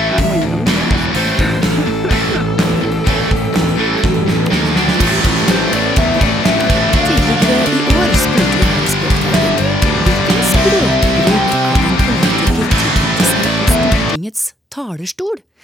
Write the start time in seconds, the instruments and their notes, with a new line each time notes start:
Already playing: distorted electric guitar A2 E3 A3, lead electric guitar E5
0.18 picked electric bass A1, distorted electric guitar A2 E3, kick, open hi-hat
0.42 picked electric bass D2, distorted electric guitar A2 E3
0.66 picked electric bass E1, distorted electric guitar E2 B2 E3, snare, open hi-hat
0.91 picked electric bass E1, distorted electric guitar E2 B2 E3, kick
1.12 picked electric bass A1, distorted electric guitar A2 E3 A3, lead electric guitar C5, open hi-hat
1.37 picked electric bass A1, distorted electric guitar A2 E3, lead electric guitar C5, kick
1.62 picked electric bass A1, distorted electric guitar A2 E3, lead electric guitar A4, snare, open hi-hat
1.86 picked electric bass A1, distorted electric guitar A2 E3
2.09 picked electric bass A1, distorted electric guitar A2 E3 A3, kick, open hi-hat
2.33 picked electric bass A1, distorted electric guitar A2 E3
2.58 picked electric bass A1, distorted electric guitar A2 E3, snare, open hi-hat
2.81 picked electric bass A1, distorted electric guitar A2 E3
3.04 picked electric bass A1, distorted electric guitar A2 E3 A3, kick, open hi-hat
3.29 picked electric bass A1, distorted electric guitar A2 E3, kick
3.53 picked electric bass A1, distorted electric guitar A2 E3, snare, open hi-hat
3.76 picked electric bass A1, distorted electric guitar A2 E3 A3
4.02 picked electric bass A1, distorted electric guitar A2 E3, kick, snare
4.26 picked electric bass A1, distorted electric guitar A2 E3, snare
4.50 picked electric bass D#2, distorted electric guitar D#3 A#3 D#4, snare
4.64 snare
4.75 picked electric bass D2, distorted electric guitar D3 A3 D4, snare
4.88 snare
4.99 picked electric bass A1, distorted electric guitar A2 E3 A3, kick, crash
5.25 picked electric bass A1, kick, ride
5.48 picked electric bass A1, lead electric guitar C5, snare, ride
5.72 picked electric bass A1, distorted electric guitar A2 E3 A3, lead electric guitar D5, ride
5.96 picked electric bass E2, lead electric guitar E5, kick, ride
6.19 picked electric bass A1, distorted electric guitar A2 E3 A3, lead electric guitar D5, kick, ride
6.45 picked electric bass A1, distorted electric guitar A2 E3 A3, lead electric guitar E5, snare, ride
6.69 picked electric bass A1, overdriven electric guitar A2 E3 A3, kick, ride
6.92 picked electric bass D2, distorted electric guitar D3 A3 D4, lead electric guitar F5, kick, ride
7.17 picked electric bass D2, kick, ride
7.42 picked electric bass D2, lead electric guitar E5, snare, ride
7.63 picked electric bass D3, distorted electric guitar A3 D4, lead electric guitar D5, ride
7.67 distorted electric guitar D3
7.90 picked electric bass D2, lead electric guitar D5, kick, ride
8.13 picked electric bass D2, distorted electric guitar D3 A3 D4, lead electric guitar C5, kick, ride
8.38 picked electric bass C2, distorted electric guitar D3 A3 D4, lead electric guitar D5, snare, ride
8.62 picked electric bass G1, distorted electric guitar G2 D3 G3, kick, ride
8.86 picked electric bass G1, ride
9.10 picked electric bass G1, kick, ride
9.33 picked electric bass G1, distorted electric guitar G2 D3 G3, lead electric guitar E5, snare, ride
9.58 picked electric bass G1, lead electric guitar D5, ride
9.82 picked electric bass D2, distorted electric guitar G2 D3 G3, kick, ride
10.05 picked electric bass G1, distorted electric guitar G2 D3 G3, kick, ride
10.29 overdriven electric guitar G2 D3 G3, snare, ride
10.33 picked electric bass B1
10.54 picked electric bass C2, distorted electric guitar C3 G3 C4, lead electric guitar E5, kick, crash
10.80 picked electric bass C2, lead electric guitar E5
11.02 picked electric bass C2, kick, ride
11.26 picked electric bass C2, distorted electric guitar C3 G3 C4, lead electric guitar G5, snare, ride
11.52 picked electric bass C3, ride
11.75 picked electric bass C2, distorted electric guitar C3 G3 C4, kick, ride
11.99 picked electric bass C2, distorted electric guitar C3 G3 C4, kick, ride
12.23 picked electric bass A1, overdriven electric guitar C3 G3 C4, snare, ride
12.47 picked electric bass E2, kick, ride
12.71 picked electric bass A1, distorted electric guitar A2 E3 A3, kick, crash
12.96 picked electric bass A1, kick, ride
13.20 picked electric bass A1, lead electric guitar C5, snare, ride
13.42 picked electric bass A1, distorted electric guitar E3 A3, lead electric guitar D5, ride
13.46 distorted electric guitar A2
13.67 picked electric bass E2, lead electric guitar E5, kick, ride
13.91 picked electric bass A1, distorted electric guitar A2 E3 A3, lead electric guitar D5, kick, ride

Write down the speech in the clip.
Jeg må innrømme det, altså. Tidligere i år spurte vi her i Språkteigen hvilken språkbruk kan en politiker tillate seg på Stortingets talerstol?